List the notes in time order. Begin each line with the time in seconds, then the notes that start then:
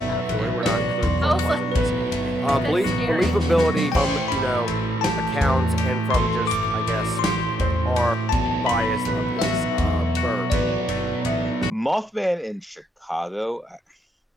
Already playing: G1 A2 B2 F#3 A3 B3 D5 E5
0.29 A1 B4, ride
0.63 A1 F#4 D5, snare, ride
1.03 E2 C6, kick, ride
1.39 F#4, ride
1.72 A1 A2 B2 B4, ride
1.76 F#3 B3 B4, kick
2.12 G1 A3, ride
2.48 A1 B3 E5, ride
2.84 A1 F#4, snare
3.22 E2 B3 D5, snare
3.40 snare
3.58 F#4, snare
3.76 snare
3.92 A1 A2 E3 C5 G5, kick, crash
3.97 A3
4.28 G1 G3 B5, ride
4.68 A1 C4 A4, ride
5.01 G4 A5, snare, ride
5.05 A1
5.41 E2 C4 B4, kick, ride
5.78 G4, ride
6.11 A1 A2 C6, kick, ride
6.15 A2 E3 A3 A4
6.47 D6, ride
6.51 G1 G3
6.87 A1 C4 D5, ride
7.19 C6
7.24 A1 G4, snare, ride
7.60 E2 C4 C5, kick, ride
7.96 G4, ride
8.29 A1 B2 A5, kick, ride
8.33 A2 F#3 B3 D5
8.66 B5, ride
8.71 G1 A3
9.05 A1 B4, ride
9.39 A1 E5, snare, ride
9.43 F#4
9.78 E2 C6, kick, ride
10.15 F#4, ride
10.50 A1 A2 B2 F#3 B4 D5, kick, ride
10.55 B3
10.88 G1 A3, ride
11.25 A1 B3 E5, ride
11.62 A1 F#4, snare